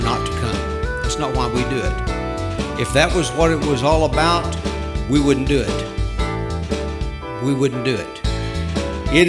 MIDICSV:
0, 0, Header, 1, 9, 480
1, 0, Start_track
1, 0, Tempo, 514139
1, 11, Time_signature, 4, 2, 24, 8
1, 8614, End_track
2, 0, Start_track
2, 0, Title_t, "Tonewheel organ"
2, 0, Program_c, 0, 16
2, 0, Note_on_c, 0, 69, 60
2, 2, Note_on_c, 0, 76, 59
2, 2, Note_on_c, 0, 86, 69
2, 7, Note_on_c, 0, 74, 60
2, 1910, Note_off_c, 0, 69, 0
2, 1911, Note_off_c, 0, 76, 0
2, 1913, Note_off_c, 0, 74, 0
2, 1931, Note_on_c, 0, 78, 59
2, 1932, Note_on_c, 0, 71, 65
2, 1932, Note_on_c, 0, 81, 62
2, 3836, Note_off_c, 0, 71, 0
2, 3836, Note_off_c, 0, 78, 0
2, 3836, Note_off_c, 0, 81, 0
2, 3857, Note_on_c, 0, 76, 61
2, 3860, Note_on_c, 0, 79, 65
2, 3862, Note_on_c, 0, 69, 66
2, 7652, Note_off_c, 0, 86, 0
2, 7657, Note_off_c, 0, 76, 0
2, 7658, Note_off_c, 0, 79, 0
2, 7659, Note_off_c, 0, 69, 0
2, 7691, Note_on_c, 0, 69, 67
2, 7691, Note_on_c, 0, 79, 67
2, 7693, Note_on_c, 0, 85, 80
2, 7695, Note_on_c, 0, 76, 62
2, 8614, Note_off_c, 0, 69, 0
2, 8614, Note_off_c, 0, 76, 0
2, 8614, Note_off_c, 0, 79, 0
2, 8614, Note_off_c, 0, 85, 0
2, 8614, End_track
3, 0, Start_track
3, 0, Title_t, "Clean electric guitar"
3, 0, Program_c, 1, 27
3, 486, Note_on_c, 1, 67, 72
3, 496, Note_on_c, 1, 69, 77
3, 500, Note_on_c, 1, 74, 95
3, 594, Note_off_c, 1, 67, 0
3, 600, Note_off_c, 1, 69, 0
3, 602, Note_off_c, 1, 74, 0
3, 1447, Note_on_c, 1, 67, 75
3, 1455, Note_on_c, 1, 69, 85
3, 1460, Note_on_c, 1, 74, 71
3, 1556, Note_off_c, 1, 67, 0
3, 1560, Note_off_c, 1, 69, 0
3, 1562, Note_off_c, 1, 74, 0
3, 2408, Note_on_c, 1, 66, 79
3, 2417, Note_on_c, 1, 69, 84
3, 2422, Note_on_c, 1, 74, 85
3, 2517, Note_off_c, 1, 66, 0
3, 2521, Note_off_c, 1, 69, 0
3, 2524, Note_off_c, 1, 74, 0
3, 3367, Note_on_c, 1, 66, 73
3, 3374, Note_on_c, 1, 69, 77
3, 3380, Note_on_c, 1, 74, 82
3, 3477, Note_off_c, 1, 66, 0
3, 3481, Note_off_c, 1, 69, 0
3, 3484, Note_off_c, 1, 74, 0
3, 4326, Note_on_c, 1, 67, 93
3, 4336, Note_on_c, 1, 69, 97
3, 4341, Note_on_c, 1, 74, 104
3, 4437, Note_off_c, 1, 67, 0
3, 4442, Note_off_c, 1, 69, 0
3, 4444, Note_off_c, 1, 74, 0
3, 5291, Note_on_c, 1, 67, 70
3, 5297, Note_on_c, 1, 69, 82
3, 5306, Note_on_c, 1, 74, 76
3, 5399, Note_off_c, 1, 67, 0
3, 5402, Note_off_c, 1, 69, 0
3, 5407, Note_off_c, 1, 74, 0
3, 6251, Note_on_c, 1, 67, 88
3, 6256, Note_on_c, 1, 69, 92
3, 6265, Note_on_c, 1, 74, 105
3, 6359, Note_off_c, 1, 67, 0
3, 6361, Note_off_c, 1, 69, 0
3, 6366, Note_off_c, 1, 74, 0
3, 7214, Note_on_c, 1, 67, 82
3, 7222, Note_on_c, 1, 69, 81
3, 7228, Note_on_c, 1, 74, 94
3, 7320, Note_off_c, 1, 67, 0
3, 7324, Note_off_c, 1, 69, 0
3, 7326, Note_off_c, 1, 74, 0
3, 8169, Note_on_c, 1, 64, 82
3, 8178, Note_on_c, 1, 67, 87
3, 8183, Note_on_c, 1, 73, 92
3, 8276, Note_off_c, 1, 64, 0
3, 8280, Note_off_c, 1, 67, 0
3, 8283, Note_off_c, 1, 73, 0
3, 8614, End_track
4, 0, Start_track
4, 0, Title_t, "Tenor saxophone"
4, 0, Program_c, 2, 66
4, 31, Note_on_c, 2, 67, 94
4, 410, Note_on_c, 2, 69, 88
4, 424, Note_off_c, 2, 67, 0
4, 792, Note_on_c, 2, 71, 96
4, 806, Note_off_c, 2, 69, 0
4, 988, Note_on_c, 2, 69, 94
4, 1002, Note_off_c, 2, 71, 0
4, 1467, Note_on_c, 2, 66, 95
4, 1481, Note_off_c, 2, 69, 0
4, 1938, Note_on_c, 2, 64, 91
4, 1952, Note_off_c, 2, 66, 0
4, 2417, Note_off_c, 2, 64, 0
4, 2431, Note_on_c, 2, 62, 86
4, 2911, Note_on_c, 2, 66, 77
4, 2925, Note_off_c, 2, 62, 0
4, 3667, Note_off_c, 2, 66, 0
4, 8466, Note_on_c, 2, 64, 88
4, 8614, Note_off_c, 2, 64, 0
4, 8614, End_track
5, 0, Start_track
5, 0, Title_t, "Grand piano"
5, 0, Program_c, 3, 0
5, 8, Note_on_c, 3, 57, 81
5, 15, Note_on_c, 3, 45, 50
5, 15, Note_on_c, 3, 62, 72
5, 20, Note_on_c, 3, 64, 75
5, 21, Note_on_c, 3, 67, 93
5, 339, Note_off_c, 3, 57, 0
5, 343, Note_off_c, 3, 62, 0
5, 345, Note_off_c, 3, 64, 0
5, 346, Note_off_c, 3, 67, 0
5, 486, Note_on_c, 3, 57, 67
5, 488, Note_on_c, 3, 62, 58
5, 493, Note_on_c, 3, 64, 64
5, 499, Note_on_c, 3, 67, 77
5, 740, Note_off_c, 3, 45, 0
5, 819, Note_off_c, 3, 57, 0
5, 820, Note_off_c, 3, 62, 0
5, 823, Note_off_c, 3, 64, 0
5, 826, Note_off_c, 3, 67, 0
5, 962, Note_on_c, 3, 57, 66
5, 971, Note_on_c, 3, 62, 61
5, 972, Note_on_c, 3, 64, 67
5, 980, Note_on_c, 3, 66, 75
5, 1298, Note_off_c, 3, 57, 0
5, 1302, Note_off_c, 3, 62, 0
5, 1303, Note_off_c, 3, 64, 0
5, 1306, Note_off_c, 3, 66, 0
5, 1442, Note_on_c, 3, 57, 66
5, 1448, Note_on_c, 3, 62, 56
5, 1451, Note_on_c, 3, 64, 63
5, 1458, Note_on_c, 3, 55, 67
5, 1778, Note_off_c, 3, 57, 0
5, 1781, Note_off_c, 3, 62, 0
5, 1783, Note_off_c, 3, 64, 0
5, 1786, Note_off_c, 3, 55, 0
5, 1921, Note_on_c, 3, 59, 78
5, 1928, Note_on_c, 3, 62, 72
5, 1932, Note_on_c, 3, 47, 54
5, 1934, Note_on_c, 3, 66, 77
5, 1938, Note_on_c, 3, 69, 83
5, 2258, Note_off_c, 3, 59, 0
5, 2261, Note_off_c, 3, 62, 0
5, 2264, Note_off_c, 3, 66, 0
5, 2266, Note_off_c, 3, 69, 0
5, 2405, Note_on_c, 3, 59, 68
5, 2412, Note_on_c, 3, 62, 59
5, 2413, Note_on_c, 3, 66, 65
5, 2422, Note_on_c, 3, 71, 74
5, 2660, Note_off_c, 3, 47, 0
5, 2740, Note_off_c, 3, 59, 0
5, 2744, Note_off_c, 3, 62, 0
5, 2744, Note_off_c, 3, 66, 0
5, 2749, Note_off_c, 3, 71, 0
5, 2885, Note_on_c, 3, 59, 67
5, 2895, Note_on_c, 3, 62, 64
5, 2898, Note_on_c, 3, 66, 60
5, 2902, Note_on_c, 3, 69, 74
5, 3220, Note_off_c, 3, 59, 0
5, 3225, Note_off_c, 3, 62, 0
5, 3227, Note_off_c, 3, 66, 0
5, 3229, Note_off_c, 3, 69, 0
5, 3368, Note_on_c, 3, 59, 64
5, 3371, Note_on_c, 3, 62, 56
5, 3376, Note_on_c, 3, 66, 62
5, 3381, Note_on_c, 3, 71, 78
5, 3702, Note_off_c, 3, 59, 0
5, 3703, Note_off_c, 3, 62, 0
5, 3706, Note_off_c, 3, 66, 0
5, 3709, Note_off_c, 3, 71, 0
5, 3845, Note_on_c, 3, 62, 106
5, 3850, Note_on_c, 3, 64, 87
5, 3853, Note_on_c, 3, 45, 65
5, 3853, Note_on_c, 3, 67, 92
5, 3860, Note_on_c, 3, 69, 114
5, 4181, Note_off_c, 3, 62, 0
5, 4183, Note_off_c, 3, 64, 0
5, 4184, Note_off_c, 3, 67, 0
5, 4188, Note_off_c, 3, 69, 0
5, 4327, Note_on_c, 3, 62, 85
5, 4331, Note_on_c, 3, 64, 78
5, 4337, Note_on_c, 3, 67, 76
5, 4342, Note_on_c, 3, 69, 86
5, 4581, Note_off_c, 3, 45, 0
5, 4662, Note_off_c, 3, 62, 0
5, 4664, Note_off_c, 3, 64, 0
5, 4666, Note_off_c, 3, 67, 0
5, 4669, Note_off_c, 3, 69, 0
5, 4805, Note_on_c, 3, 62, 86
5, 4809, Note_on_c, 3, 64, 80
5, 4816, Note_on_c, 3, 67, 76
5, 4819, Note_on_c, 3, 69, 99
5, 5140, Note_off_c, 3, 62, 0
5, 5142, Note_off_c, 3, 64, 0
5, 5146, Note_off_c, 3, 67, 0
5, 5148, Note_off_c, 3, 69, 0
5, 5289, Note_on_c, 3, 62, 83
5, 5294, Note_on_c, 3, 64, 75
5, 5299, Note_on_c, 3, 67, 72
5, 5303, Note_on_c, 3, 69, 85
5, 5623, Note_off_c, 3, 62, 0
5, 5625, Note_off_c, 3, 64, 0
5, 5627, Note_off_c, 3, 67, 0
5, 5629, Note_off_c, 3, 69, 0
5, 5769, Note_on_c, 3, 62, 101
5, 5775, Note_on_c, 3, 64, 99
5, 5776, Note_on_c, 3, 45, 69
5, 5780, Note_on_c, 3, 67, 90
5, 5786, Note_on_c, 3, 69, 113
5, 6102, Note_off_c, 3, 62, 0
5, 6105, Note_off_c, 3, 64, 0
5, 6108, Note_off_c, 3, 67, 0
5, 6111, Note_off_c, 3, 69, 0
5, 6251, Note_on_c, 3, 62, 82
5, 6255, Note_on_c, 3, 64, 75
5, 6262, Note_on_c, 3, 67, 76
5, 6266, Note_on_c, 3, 69, 96
5, 6501, Note_off_c, 3, 45, 0
5, 6583, Note_off_c, 3, 62, 0
5, 6585, Note_off_c, 3, 64, 0
5, 6588, Note_off_c, 3, 67, 0
5, 6590, Note_off_c, 3, 69, 0
5, 6731, Note_on_c, 3, 62, 82
5, 6736, Note_on_c, 3, 64, 78
5, 6743, Note_on_c, 3, 67, 78
5, 6744, Note_on_c, 3, 71, 91
5, 7062, Note_off_c, 3, 62, 0
5, 7065, Note_off_c, 3, 64, 0
5, 7068, Note_off_c, 3, 67, 0
5, 7069, Note_off_c, 3, 71, 0
5, 7207, Note_on_c, 3, 62, 80
5, 7214, Note_on_c, 3, 64, 71
5, 7218, Note_on_c, 3, 67, 70
5, 7223, Note_on_c, 3, 69, 88
5, 7540, Note_off_c, 3, 62, 0
5, 7543, Note_off_c, 3, 64, 0
5, 7545, Note_off_c, 3, 67, 0
5, 7548, Note_off_c, 3, 69, 0
5, 7693, Note_on_c, 3, 61, 84
5, 7700, Note_on_c, 3, 45, 67
5, 7700, Note_on_c, 3, 64, 77
5, 7701, Note_on_c, 3, 67, 70
5, 7708, Note_on_c, 3, 69, 88
5, 8022, Note_off_c, 3, 61, 0
5, 8026, Note_off_c, 3, 64, 0
5, 8026, Note_off_c, 3, 67, 0
5, 8030, Note_off_c, 3, 69, 0
5, 8165, Note_on_c, 3, 61, 80
5, 8170, Note_on_c, 3, 64, 79
5, 8174, Note_on_c, 3, 67, 79
5, 8179, Note_on_c, 3, 71, 91
5, 8421, Note_off_c, 3, 45, 0
5, 8498, Note_off_c, 3, 61, 0
5, 8500, Note_off_c, 3, 64, 0
5, 8502, Note_off_c, 3, 67, 0
5, 8504, Note_off_c, 3, 71, 0
5, 8614, End_track
6, 0, Start_track
6, 0, Title_t, "Horn section"
6, 0, Program_c, 4, 61
6, 11, Note_on_c, 4, 52, 76
6, 11, Note_on_c, 4, 67, 90
6, 15, Note_on_c, 4, 62, 83
6, 374, Note_off_c, 4, 52, 0
6, 374, Note_off_c, 4, 67, 0
6, 376, Note_off_c, 4, 62, 0
6, 1932, Note_on_c, 4, 69, 93
6, 1934, Note_on_c, 4, 54, 84
6, 1938, Note_on_c, 4, 62, 83
6, 2296, Note_off_c, 4, 69, 0
6, 2297, Note_off_c, 4, 54, 0
6, 2299, Note_off_c, 4, 62, 0
6, 3859, Note_on_c, 4, 62, 90
6, 3862, Note_on_c, 4, 67, 93
6, 3864, Note_on_c, 4, 52, 89
6, 4221, Note_off_c, 4, 62, 0
6, 4222, Note_off_c, 4, 67, 0
6, 4223, Note_off_c, 4, 52, 0
6, 5770, Note_on_c, 4, 52, 89
6, 5771, Note_on_c, 4, 67, 94
6, 5772, Note_on_c, 4, 62, 87
6, 6136, Note_off_c, 4, 52, 0
6, 6136, Note_off_c, 4, 62, 0
6, 6136, Note_off_c, 4, 67, 0
6, 8614, End_track
7, 0, Start_track
7, 0, Title_t, "Fingered electric bass"
7, 0, Program_c, 5, 33
7, 8, Note_on_c, 5, 33, 107
7, 227, Note_off_c, 5, 33, 0
7, 287, Note_on_c, 5, 40, 74
7, 441, Note_off_c, 5, 40, 0
7, 478, Note_on_c, 5, 38, 87
7, 701, Note_off_c, 5, 38, 0
7, 778, Note_on_c, 5, 37, 81
7, 929, Note_off_c, 5, 37, 0
7, 1259, Note_on_c, 5, 37, 81
7, 1409, Note_off_c, 5, 37, 0
7, 1443, Note_on_c, 5, 33, 86
7, 1556, Note_off_c, 5, 33, 0
7, 1738, Note_on_c, 5, 33, 86
7, 1814, Note_off_c, 5, 33, 0
7, 1827, Note_on_c, 5, 34, 74
7, 1906, Note_off_c, 5, 34, 0
7, 1931, Note_on_c, 5, 35, 97
7, 2150, Note_off_c, 5, 35, 0
7, 2213, Note_on_c, 5, 30, 85
7, 2366, Note_off_c, 5, 30, 0
7, 2411, Note_on_c, 5, 37, 86
7, 2630, Note_off_c, 5, 37, 0
7, 2701, Note_on_c, 5, 35, 85
7, 2852, Note_off_c, 5, 35, 0
7, 3178, Note_on_c, 5, 33, 84
7, 3330, Note_off_c, 5, 33, 0
7, 3383, Note_on_c, 5, 37, 82
7, 3490, Note_off_c, 5, 37, 0
7, 3661, Note_on_c, 5, 31, 97
7, 3736, Note_off_c, 5, 31, 0
7, 3758, Note_on_c, 5, 32, 77
7, 3834, Note_off_c, 5, 32, 0
7, 3855, Note_on_c, 5, 33, 97
7, 4073, Note_off_c, 5, 33, 0
7, 4138, Note_on_c, 5, 40, 75
7, 4290, Note_off_c, 5, 40, 0
7, 4336, Note_on_c, 5, 38, 83
7, 4554, Note_off_c, 5, 38, 0
7, 4624, Note_on_c, 5, 37, 89
7, 4774, Note_off_c, 5, 37, 0
7, 4814, Note_on_c, 5, 37, 103
7, 5033, Note_off_c, 5, 37, 0
7, 5104, Note_on_c, 5, 35, 81
7, 5254, Note_off_c, 5, 35, 0
7, 5294, Note_on_c, 5, 33, 104
7, 5404, Note_off_c, 5, 33, 0
7, 5585, Note_on_c, 5, 31, 91
7, 5659, Note_off_c, 5, 31, 0
7, 5677, Note_on_c, 5, 32, 81
7, 5753, Note_off_c, 5, 32, 0
7, 5779, Note_on_c, 5, 33, 111
7, 5995, Note_off_c, 5, 33, 0
7, 6058, Note_on_c, 5, 40, 82
7, 6210, Note_off_c, 5, 40, 0
7, 6255, Note_on_c, 5, 38, 85
7, 6473, Note_off_c, 5, 38, 0
7, 6546, Note_on_c, 5, 37, 80
7, 6695, Note_off_c, 5, 37, 0
7, 7697, Note_on_c, 5, 33, 97
7, 7913, Note_off_c, 5, 33, 0
7, 7977, Note_on_c, 5, 40, 87
7, 8173, Note_off_c, 5, 40, 0
7, 8173, Note_on_c, 5, 38, 86
7, 8390, Note_off_c, 5, 38, 0
7, 8458, Note_on_c, 5, 37, 87
7, 8608, Note_off_c, 5, 37, 0
7, 8614, End_track
8, 0, Start_track
8, 0, Title_t, "Muted fingered electric bass strokes"
8, 1103, Note_on_c, 9, 29, 45
8, 1196, Note_off_c, 9, 29, 0
8, 3041, Note_on_c, 9, 29, 46
8, 3135, Note_off_c, 9, 29, 0
8, 8614, End_track
9, 0, Start_track
9, 0, Title_t, "Drums"
9, 7, Note_on_c, 9, 49, 89
9, 9, Note_on_c, 9, 36, 96
9, 16, Note_on_c, 9, 54, 79
9, 101, Note_off_c, 9, 49, 0
9, 102, Note_off_c, 9, 36, 0
9, 109, Note_off_c, 9, 54, 0
9, 292, Note_on_c, 9, 54, 59
9, 295, Note_on_c, 9, 42, 63
9, 386, Note_off_c, 9, 54, 0
9, 388, Note_off_c, 9, 42, 0
9, 404, Note_on_c, 9, 38, 34
9, 487, Note_on_c, 9, 54, 81
9, 491, Note_on_c, 9, 42, 74
9, 497, Note_off_c, 9, 38, 0
9, 497, Note_on_c, 9, 38, 106
9, 580, Note_off_c, 9, 54, 0
9, 584, Note_off_c, 9, 42, 0
9, 590, Note_off_c, 9, 38, 0
9, 640, Note_on_c, 9, 38, 36
9, 733, Note_off_c, 9, 38, 0
9, 773, Note_on_c, 9, 54, 46
9, 777, Note_on_c, 9, 36, 96
9, 785, Note_on_c, 9, 42, 72
9, 866, Note_off_c, 9, 54, 0
9, 870, Note_off_c, 9, 36, 0
9, 879, Note_off_c, 9, 42, 0
9, 967, Note_on_c, 9, 54, 88
9, 971, Note_on_c, 9, 36, 87
9, 978, Note_on_c, 9, 42, 88
9, 1061, Note_off_c, 9, 54, 0
9, 1064, Note_off_c, 9, 36, 0
9, 1071, Note_off_c, 9, 42, 0
9, 1257, Note_on_c, 9, 36, 93
9, 1258, Note_on_c, 9, 42, 81
9, 1261, Note_on_c, 9, 54, 58
9, 1350, Note_off_c, 9, 36, 0
9, 1351, Note_off_c, 9, 42, 0
9, 1354, Note_off_c, 9, 54, 0
9, 1357, Note_on_c, 9, 42, 45
9, 1451, Note_off_c, 9, 42, 0
9, 1457, Note_on_c, 9, 42, 94
9, 1458, Note_on_c, 9, 38, 99
9, 1461, Note_on_c, 9, 54, 89
9, 1550, Note_off_c, 9, 42, 0
9, 1552, Note_off_c, 9, 38, 0
9, 1554, Note_off_c, 9, 54, 0
9, 1730, Note_on_c, 9, 42, 72
9, 1736, Note_on_c, 9, 36, 91
9, 1739, Note_on_c, 9, 54, 59
9, 1823, Note_off_c, 9, 42, 0
9, 1830, Note_off_c, 9, 36, 0
9, 1833, Note_off_c, 9, 54, 0
9, 1931, Note_on_c, 9, 36, 97
9, 1931, Note_on_c, 9, 42, 84
9, 1940, Note_on_c, 9, 54, 85
9, 2024, Note_off_c, 9, 36, 0
9, 2025, Note_off_c, 9, 42, 0
9, 2033, Note_off_c, 9, 54, 0
9, 2216, Note_on_c, 9, 54, 57
9, 2219, Note_on_c, 9, 42, 64
9, 2310, Note_off_c, 9, 54, 0
9, 2313, Note_off_c, 9, 42, 0
9, 2328, Note_on_c, 9, 38, 35
9, 2412, Note_on_c, 9, 42, 72
9, 2418, Note_off_c, 9, 38, 0
9, 2418, Note_on_c, 9, 38, 104
9, 2422, Note_on_c, 9, 54, 80
9, 2506, Note_off_c, 9, 42, 0
9, 2512, Note_off_c, 9, 38, 0
9, 2515, Note_off_c, 9, 54, 0
9, 2560, Note_on_c, 9, 38, 37
9, 2654, Note_off_c, 9, 38, 0
9, 2701, Note_on_c, 9, 54, 45
9, 2707, Note_on_c, 9, 42, 78
9, 2794, Note_off_c, 9, 54, 0
9, 2801, Note_off_c, 9, 42, 0
9, 2887, Note_on_c, 9, 54, 95
9, 2894, Note_on_c, 9, 36, 85
9, 2902, Note_on_c, 9, 42, 95
9, 2981, Note_off_c, 9, 54, 0
9, 2987, Note_off_c, 9, 36, 0
9, 2995, Note_off_c, 9, 42, 0
9, 3041, Note_on_c, 9, 42, 46
9, 3135, Note_off_c, 9, 42, 0
9, 3177, Note_on_c, 9, 42, 77
9, 3179, Note_on_c, 9, 36, 90
9, 3184, Note_on_c, 9, 54, 58
9, 3271, Note_off_c, 9, 42, 0
9, 3273, Note_off_c, 9, 36, 0
9, 3277, Note_off_c, 9, 54, 0
9, 3380, Note_on_c, 9, 42, 96
9, 3381, Note_on_c, 9, 38, 103
9, 3381, Note_on_c, 9, 54, 96
9, 3474, Note_off_c, 9, 42, 0
9, 3474, Note_off_c, 9, 54, 0
9, 3475, Note_off_c, 9, 38, 0
9, 3528, Note_on_c, 9, 38, 31
9, 3621, Note_off_c, 9, 38, 0
9, 3654, Note_on_c, 9, 42, 66
9, 3660, Note_on_c, 9, 36, 91
9, 3665, Note_on_c, 9, 54, 56
9, 3747, Note_off_c, 9, 42, 0
9, 3753, Note_off_c, 9, 36, 0
9, 3758, Note_off_c, 9, 54, 0
9, 3855, Note_on_c, 9, 36, 93
9, 3858, Note_on_c, 9, 42, 83
9, 3860, Note_on_c, 9, 54, 81
9, 3949, Note_off_c, 9, 36, 0
9, 3952, Note_off_c, 9, 42, 0
9, 3954, Note_off_c, 9, 54, 0
9, 4141, Note_on_c, 9, 54, 59
9, 4145, Note_on_c, 9, 42, 60
9, 4234, Note_off_c, 9, 54, 0
9, 4238, Note_off_c, 9, 42, 0
9, 4252, Note_on_c, 9, 38, 35
9, 4340, Note_on_c, 9, 42, 75
9, 4346, Note_off_c, 9, 38, 0
9, 4346, Note_on_c, 9, 38, 110
9, 4346, Note_on_c, 9, 54, 80
9, 4433, Note_off_c, 9, 42, 0
9, 4439, Note_off_c, 9, 38, 0
9, 4439, Note_off_c, 9, 54, 0
9, 4488, Note_on_c, 9, 38, 38
9, 4581, Note_off_c, 9, 38, 0
9, 4624, Note_on_c, 9, 36, 94
9, 4624, Note_on_c, 9, 54, 42
9, 4636, Note_on_c, 9, 42, 73
9, 4717, Note_off_c, 9, 36, 0
9, 4717, Note_off_c, 9, 54, 0
9, 4729, Note_off_c, 9, 42, 0
9, 4811, Note_on_c, 9, 54, 97
9, 4817, Note_on_c, 9, 36, 83
9, 4824, Note_on_c, 9, 42, 90
9, 4904, Note_off_c, 9, 54, 0
9, 4910, Note_off_c, 9, 36, 0
9, 4918, Note_off_c, 9, 42, 0
9, 4969, Note_on_c, 9, 42, 47
9, 5063, Note_off_c, 9, 42, 0
9, 5102, Note_on_c, 9, 54, 59
9, 5103, Note_on_c, 9, 42, 82
9, 5104, Note_on_c, 9, 36, 97
9, 5195, Note_off_c, 9, 54, 0
9, 5197, Note_off_c, 9, 36, 0
9, 5197, Note_off_c, 9, 42, 0
9, 5210, Note_on_c, 9, 42, 53
9, 5303, Note_off_c, 9, 42, 0
9, 5303, Note_on_c, 9, 54, 93
9, 5308, Note_on_c, 9, 42, 88
9, 5310, Note_on_c, 9, 38, 99
9, 5397, Note_off_c, 9, 54, 0
9, 5402, Note_off_c, 9, 42, 0
9, 5403, Note_off_c, 9, 38, 0
9, 5456, Note_on_c, 9, 38, 33
9, 5549, Note_off_c, 9, 38, 0
9, 5578, Note_on_c, 9, 46, 52
9, 5584, Note_on_c, 9, 36, 90
9, 5590, Note_on_c, 9, 54, 56
9, 5672, Note_off_c, 9, 46, 0
9, 5678, Note_off_c, 9, 36, 0
9, 5683, Note_off_c, 9, 54, 0
9, 5780, Note_on_c, 9, 36, 97
9, 5781, Note_on_c, 9, 42, 83
9, 5782, Note_on_c, 9, 54, 86
9, 5873, Note_off_c, 9, 36, 0
9, 5875, Note_off_c, 9, 42, 0
9, 5876, Note_off_c, 9, 54, 0
9, 6069, Note_on_c, 9, 54, 62
9, 6070, Note_on_c, 9, 42, 65
9, 6162, Note_off_c, 9, 54, 0
9, 6164, Note_off_c, 9, 42, 0
9, 6177, Note_on_c, 9, 38, 38
9, 6265, Note_on_c, 9, 42, 79
9, 6269, Note_on_c, 9, 54, 87
9, 6271, Note_off_c, 9, 38, 0
9, 6271, Note_on_c, 9, 38, 111
9, 6358, Note_off_c, 9, 42, 0
9, 6363, Note_off_c, 9, 54, 0
9, 6364, Note_off_c, 9, 38, 0
9, 6413, Note_on_c, 9, 38, 36
9, 6506, Note_off_c, 9, 38, 0
9, 6544, Note_on_c, 9, 54, 46
9, 6546, Note_on_c, 9, 36, 95
9, 6557, Note_on_c, 9, 42, 82
9, 6638, Note_off_c, 9, 54, 0
9, 6639, Note_off_c, 9, 36, 0
9, 6650, Note_off_c, 9, 42, 0
9, 7697, Note_on_c, 9, 36, 100
9, 7700, Note_on_c, 9, 49, 89
9, 7700, Note_on_c, 9, 54, 86
9, 7790, Note_off_c, 9, 36, 0
9, 7793, Note_off_c, 9, 49, 0
9, 7793, Note_off_c, 9, 54, 0
9, 7975, Note_on_c, 9, 54, 57
9, 7982, Note_on_c, 9, 42, 66
9, 8069, Note_off_c, 9, 54, 0
9, 8076, Note_off_c, 9, 42, 0
9, 8095, Note_on_c, 9, 38, 40
9, 8175, Note_on_c, 9, 54, 88
9, 8178, Note_on_c, 9, 42, 79
9, 8184, Note_off_c, 9, 38, 0
9, 8184, Note_on_c, 9, 38, 110
9, 8268, Note_off_c, 9, 54, 0
9, 8272, Note_off_c, 9, 42, 0
9, 8278, Note_off_c, 9, 38, 0
9, 8325, Note_on_c, 9, 38, 37
9, 8418, Note_off_c, 9, 38, 0
9, 8459, Note_on_c, 9, 36, 98
9, 8461, Note_on_c, 9, 54, 48
9, 8466, Note_on_c, 9, 42, 80
9, 8553, Note_off_c, 9, 36, 0
9, 8554, Note_off_c, 9, 54, 0
9, 8559, Note_off_c, 9, 42, 0
9, 8614, End_track
0, 0, End_of_file